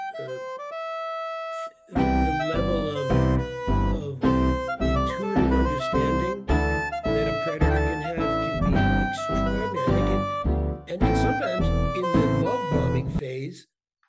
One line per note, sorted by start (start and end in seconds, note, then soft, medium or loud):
0.14 0.26 E5 medium
0.28 0.56 C5 medium
0.59 0.70 D5 medium
0.71 1.66 E5 medium
1.95 2.20 C2 medium
1.95 2.20 C2 loud
1.95 2.20 C3 medium
1.95 2.20 E3 medium
1.95 2.20 B3 medium
1.95 2.21 C4 medium
1.95 2.21 E4 medium
1.95 2.21 G4 medium
1.95 2.21 B4 loud
1.95 2.42 G5 loud
2.40 2.53 E5 loud
2.53 2.77 G1 medium
2.53 2.78 G1 medium
2.53 2.77 G2 medium
2.53 2.77 E3 medium
2.53 2.78 B3 soft
2.53 2.77 C4 medium
2.53 2.77 C4 soft
2.53 2.77 E4 medium
2.53 2.77 G4 medium
2.53 2.77 B4 medium
2.53 2.94 D5 loud
2.95 3.35 C5 loud
3.09 3.34 C2 loud
3.09 3.34 C2 medium
3.09 3.34 C3 loud
3.09 3.34 E3 medium
3.09 3.34 B3 medium
3.09 3.34 C4 medium
3.09 3.34 E4 medium
3.09 3.34 G4 medium
3.09 3.34 B4 loud
3.38 3.91 B4 medium
3.67 3.91 G1 medium
3.67 3.91 G2 medium
3.67 3.91 E3 medium
3.67 3.91 B3 medium
3.67 3.91 C4 medium
3.67 3.91 E4 medium
3.67 3.92 G4 medium
3.67 3.91 B4 medium
4.23 4.47 C2 medium
4.23 4.47 C2 loud
4.23 4.47 C3 medium
4.23 4.47 E3 medium
4.23 4.47 A3 medium
4.23 4.47 C4 medium
4.23 4.47 C4 loud
4.23 4.47 G4 medium
4.23 4.47 A4 loud
4.23 4.68 C5 loud
4.68 4.74 F5 loud
4.79 5.03 C2 medium
4.79 5.04 C2 medium
4.79 5.04 C3 medium
4.79 5.04 E3 medium
4.79 5.04 A3 soft
4.79 5.03 C4 medium
4.79 5.04 C4 soft
4.79 5.03 G4 medium
4.79 5.04 G4 medium
4.79 5.04 A4 medium
4.79 4.95 E5 loud
4.96 5.09 D5 loud
5.09 5.22 C5 medium
5.22 5.48 A4 medium
5.35 5.60 C2 loud
5.35 5.60 C3 loud
5.35 5.60 E3 medium
5.35 5.60 A3 medium
5.35 5.60 C4 medium
5.35 5.60 G4 medium
5.35 5.60 A4 medium
5.51 5.65 B4 loud
5.65 5.78 C5 loud
5.80 5.92 E5 loud
5.93 6.16 C2 medium
5.93 6.17 C2 medium
5.93 6.17 C3 medium
5.93 6.17 E3 medium
5.93 6.17 A3 medium
5.93 6.16 C4 medium
5.93 6.17 C4 medium
5.93 6.17 G4 medium
5.93 6.17 A4 medium
5.93 6.33 C5 loud
6.49 6.73 D2 loud
6.49 6.73 D2 medium
6.49 6.73 D3 medium
6.49 6.73 E3 medium
6.49 6.73 A3 medium
6.49 6.73 D4 loud
6.49 6.73 D4 medium
6.49 6.73 E4 medium
6.49 6.73 A4 loud
6.49 6.73 A4 medium
6.49 6.89 A5 loud
6.92 6.98 F5 loud
7.04 7.29 A1 medium
7.04 7.29 A2 medium
7.04 7.29 E3 medium
7.04 7.29 A3 soft
7.04 7.29 D4 medium
7.04 7.29 E4 medium
7.04 7.29 A4 medium
7.04 7.48 E5 loud
7.47 7.54 D5 loud
7.61 7.85 D2 loud
7.61 7.85 D3 loud
7.61 7.85 E3 medium
7.61 7.85 A3 medium
7.61 7.86 D4 medium
7.61 7.86 E4 medium
7.61 7.85 A4 loud
7.61 7.86 A4 medium
7.61 7.69 A5 loud
7.70 7.77 G5 medium
7.75 8.05 A5 loud
8.04 8.11 F5 loud
8.17 8.42 A1 medium
8.17 8.42 A2 medium
8.17 8.42 E3 medium
8.17 8.42 A3 medium
8.17 8.42 D4 medium
8.17 8.42 E4 medium
8.17 8.42 A4 medium
8.17 8.43 A4 medium
8.17 8.59 E5 loud
8.53 8.60 E1 medium
8.53 8.60 E2 medium
8.60 8.68 F1 medium
8.60 8.67 F2 medium
8.60 8.68 D5 medium
8.66 8.75 F#1 medium
8.66 8.74 F#2 medium
8.72 8.97 G1 medium
8.72 8.99 G1 medium
8.72 8.97 G2 loud
8.72 8.97 E3 medium
8.72 8.97 G3 medium
8.72 8.98 C4 medium
8.72 8.99 C4 medium
8.72 8.99 E4 medium
8.72 8.98 G4 medium
8.72 8.99 G4 loud
8.72 9.15 G5 loud
9.18 9.47 E5 medium
9.29 9.54 G1 medium
9.29 9.55 G1 medium
9.29 9.54 G2 medium
9.29 9.54 E3 medium
9.29 9.54 G3 soft
9.29 9.54 C4 soft
9.29 9.55 C4 medium
9.29 9.55 E4 medium
9.29 9.54 G4 medium
9.29 9.55 G4 medium
9.46 9.72 B4 medium
9.76 9.89 C5 medium
9.87 10.12 G1 loud
9.87 10.11 G2 loud
9.87 10.11 F3 medium
9.87 10.11 B3 medium
9.87 10.12 B3 medium
9.87 10.12 D4 medium
9.87 10.12 F4 medium
9.87 10.11 G4 medium
9.87 10.12 G4 medium
9.87 10.42 D5 loud
10.44 10.69 D2 medium
10.44 10.69 D3 medium
10.44 10.69 F3 medium
10.44 10.69 B3 medium
10.44 10.69 D4 medium
10.44 10.69 F4 soft
10.44 10.69 G4 medium
11.01 11.25 A1 medium
11.01 11.26 A1 loud
11.01 11.26 A2 loud
11.01 11.25 E3 medium
11.01 11.25 B3 medium
11.01 11.26 B3 medium
11.01 11.25 C4 medium
11.01 11.26 C4 medium
11.01 11.25 A4 loud
11.01 11.26 A4 medium
11.01 11.39 G5 loud
11.42 11.58 E5 loud
11.42 11.45 F5 medium
11.57 11.82 E1 medium
11.57 11.83 E1 medium
11.57 11.82 E2 medium
11.57 11.82 E3 medium
11.57 11.82 B3 medium
11.57 11.82 B3 soft
11.57 11.82 C4 medium
11.57 11.83 C4 soft
11.57 11.82 A4 medium
11.57 11.83 A4 medium
11.57 11.99 D5 medium
12.03 12.41 C5 loud
12.14 12.38 A1 medium
12.14 12.39 A1 loud
12.14 12.38 A2 loud
12.14 12.38 E3 medium
12.14 12.38 B3 medium
12.14 12.39 B3 medium
12.14 12.38 C4 medium
12.14 12.39 C4 medium
12.14 12.39 A4 medium
12.45 12.97 B4 medium
12.71 12.95 E1 medium
12.71 12.95 E2 medium
12.71 12.95 E3 medium
12.71 12.95 B3 medium
12.71 12.95 C4 medium
12.71 12.96 C4 medium
12.71 12.95 A4 medium
12.71 12.96 A4 medium
13.06 13.14 F1 medium
13.14 13.19 F#1 medium